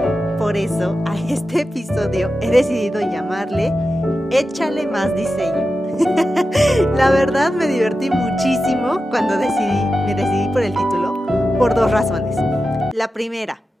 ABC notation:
X:1
M:3/4
L:1/16
Q:1/4=113
K:D
V:1 name="Grand piano"
[Ac]8 z4 | d B c2 d4 f4 | e4 A4- A B d c | d2 c e d4 f4 |
d B A G F8 | [K:G] f2 e2 f4 a2 g f | g2 f2 g4 b4 | e2 d f e4 f e g f |]
V:2 name="Grand piano"
A,,,4 [E,A,E]8 | [D,,,D,,]4 [F,A,D]4 [F,A,D]4 | [E,,,E,,]4 [G,A,C]4 [G,A,C]4 | [F,,,F,,]4 [F,A,D]4 [F,A,D]4 |
[D,,,D,,]4 [F,A,D]4 [F,A,D]4 | [K:G] [F,,,F,,]4 [A,CD]4 [A,CD]4 | [G,,,G,,]4 [G,B,D]4 [G,B,D]4 | [B,,,,B,,,G,B,D]4 [C,,,C,,G,A,C]4 [D,,,D,,D,A,C]4 |]